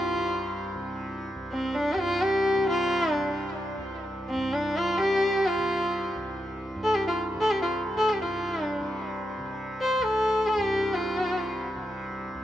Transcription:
0.00 1.35 C2 medium
0.00 1.95 G2 medium
0.00 0.15 C3 medium
0.00 0.59 F4 medium
0.15 0.75 C3 medium
0.75 2.56 C3 medium
1.35 3.77 C2 medium
1.52 1.77 C4 medium
1.75 1.94 D4 medium
1.93 4.36 G2 medium
1.93 2.00 G4 medium
1.99 2.23 F4 loud
2.22 2.68 G4 loud
2.56 3.17 C3 medium
2.69 3.13 F4 medium
3.13 4.96 C3 medium
3.13 3.34 D4 medium
3.77 6.15 C2 medium
4.29 4.55 C4 medium
4.36 6.75 G2 medium
4.53 4.78 D4 medium
4.77 5.00 F4 loud
4.96 5.57 C3 medium
4.96 5.47 G4 loud
5.46 6.15 F4 medium
5.57 7.34 C3 medium
6.16 9.98 C2 medium
6.76 8.20 G2 medium
6.84 6.96 A4 medium
6.94 7.06 G4 medium
7.07 7.18 F4 medium
7.34 7.95 C3 medium
7.41 7.52 A4 loud
7.51 7.61 G4 medium
7.62 7.73 F4 medium
7.95 8.80 C3 medium
7.95 8.11 A4 loud
8.10 8.21 G4 medium
8.20 10.57 G2 medium
8.20 8.65 F4 medium
8.65 8.85 D4 medium
8.80 9.38 C3 medium
9.38 11.17 C3 medium
9.81 9.95 C5 medium
9.95 12.34 C2 medium
9.95 10.04 C5 medium
10.03 10.50 A4 loud
10.48 10.95 G4 medium
10.57 12.44 G2 medium
10.94 11.61 F4 medium
11.17 11.76 C3 medium
11.76 12.44 C3 medium
12.35 12.44 C2 medium

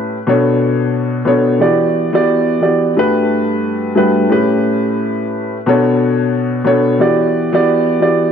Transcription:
0.00 0.16 A2 medium
0.00 0.16 A3 medium
0.00 0.17 C#4 medium
0.00 0.17 G4 medium
0.00 0.17 B4 loud
0.27 1.21 B2 loud
0.27 1.21 B3 medium
0.27 1.21 D4 medium
0.27 1.22 A4 medium
0.27 1.22 C#5 loud
1.25 1.60 B2 medium
1.25 1.58 B3 medium
1.25 1.60 D4 medium
1.25 1.61 A4 medium
1.25 1.61 C#5 loud
1.59 2.08 E3 medium
1.59 2.08 B3 medium
1.59 2.09 F#4 medium
1.59 2.09 G4 medium
1.59 2.09 D5 medium
2.12 2.58 E3 medium
2.12 2.58 B3 medium
2.12 2.58 F#4 medium
2.12 2.59 G4 medium
2.12 2.59 D5 loud
2.60 2.92 E3 medium
2.60 2.93 B3 medium
2.60 2.93 F#4 medium
2.60 2.93 G4 medium
2.60 2.94 D5 medium
2.97 3.90 G2 loud
2.97 3.90 G3 medium
2.97 3.91 A3 medium
2.97 3.91 F#4 medium
2.97 3.91 B4 loud
3.95 4.30 G2 loud
3.95 4.30 G3 medium
3.95 4.29 A3 medium
3.95 4.30 F#4 medium
3.95 4.31 B4 loud
4.29 5.55 A2 loud
4.29 5.56 A3 medium
4.29 5.56 C#4 medium
4.29 5.56 G4 medium
4.29 5.57 B4 loud
5.66 6.60 B2 loud
5.66 6.60 B3 medium
5.66 6.61 D4 medium
5.66 6.61 A4 medium
5.66 6.61 C#5 loud
6.64 6.99 B2 medium
6.64 6.98 B3 medium
6.64 7.00 D4 medium
6.64 7.00 A4 medium
6.64 7.00 C#5 loud
6.99 7.48 E3 medium
6.99 7.48 B3 medium
6.99 7.48 F#4 medium
6.99 7.49 G4 medium
6.99 7.49 D5 loud
7.52 7.97 E3 medium
7.52 7.98 B3 loud
7.52 7.98 F#4 medium
7.52 7.98 G4 medium
7.52 7.99 D5 loud
8.00 8.32 E3 medium
8.00 8.32 B3 medium
8.00 8.32 F#4 medium
8.00 8.32 G4 medium
8.00 8.32 D5 medium

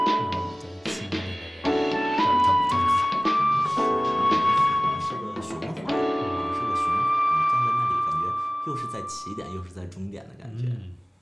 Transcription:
0.00 0.56 C#4 medium
0.00 0.57 D4 medium
0.00 0.57 E4 medium
0.00 0.57 F#4 medium
0.00 0.57 A4 medium
0.00 0.55 B5 medium
0.06 snare loud
0.06 closed hi-hat medium
0.21 high conga medium
0.32 0.54 B1 medium
0.32 kick medium
0.32 open hi-hat medium
0.32 low conga medium
0.85 1.04 B1 loud
0.85 kick loud
0.85 snare loud
0.85 crash medium
1.12 1.30 B1 loud
1.12 kick loud
1.12 snare loud
1.12 crash medium
1.64 1.87 B1 loud
1.64 3.73 C#4 medium
1.64 3.73 D4 medium
1.64 3.74 E4 medium
1.64 3.74 F#4 medium
1.64 3.74 A4 loud
1.64 kick loud
1.64 crash loud
1.64 muted conga soft
1.91 2.13 B1 medium
1.91 2.20 A5 medium
1.91 kick medium
1.91 closed hi-hat medium
1.91 high conga medium
2.18 2.73 B5 loud
2.18 muted fingered electric bass stroke soft
2.18 snare loud
2.18 closed hi-hat medium
2.32 2.42 B2 loud
2.32 high conga medium
2.44 closed hi-hat medium
2.44 high conga medium
2.44 low conga medium
2.59 2.69 B1 medium
2.71 2.93 B2 loud
2.71 3.24 C#6 loud
2.71 kick medium
2.71 closed hi-hat medium
2.71 muted conga soft
2.71 low conga medium
2.98 closed hi-hat medium
2.98 muted conga soft
3.11 3.22 B1 medium
3.11 kick medium
3.11 high conga medium
3.24 3.67 D6 loud
3.24 snare loud
3.24 closed hi-hat medium
3.38 3.48 C#2 medium
3.38 high conga medium
3.51 3.65 F#1 loud
3.51 open hi-hat medium
3.51 muted conga soft
3.51 low conga medium
3.65 3.75 G1 medium
3.65 5.63 C#6 loud
3.77 3.89 A1 medium
3.77 5.85 B3 medium
3.77 5.85 C#4 medium
3.77 5.86 E4 medium
3.77 5.86 G4 medium
3.77 5.87 A4 medium
3.77 closed hi-hat loud
4.04 closed hi-hat medium
4.04 high conga medium
4.19 4.40 B1 medium
4.31 snare loud
4.31 closed hi-hat medium
4.46 high conga medium
4.57 4.79 C#2 medium
4.57 kick medium
4.57 closed hi-hat medium
4.57 muted conga soft
4.57 high conga medium
4.57 low conga medium
4.84 5.05 C#2 medium
4.84 high tom medium
4.84 low conga medium
5.10 mid tom medium
5.10 muted conga soft
5.23 high conga medium
5.36 5.49 A2 medium
5.36 mid tom medium
5.36 muted conga soft
5.50 mid tom medium
5.50 high conga medium
5.62 5.75 A1 medium
5.62 floor tom loud
5.62 low conga medium
5.77 5.87 A1 medium
5.77 floor tom medium
5.87 9.60 B1 medium
5.87 9.58 C#4 medium
5.87 9.59 D4 medium
5.87 9.60 E4 medium
5.87 9.61 F#4 medium
5.87 9.61 D6 medium
5.87 kick loud
5.87 crash medium
5.87 high conga medium
5.92 9.62 A4 medium

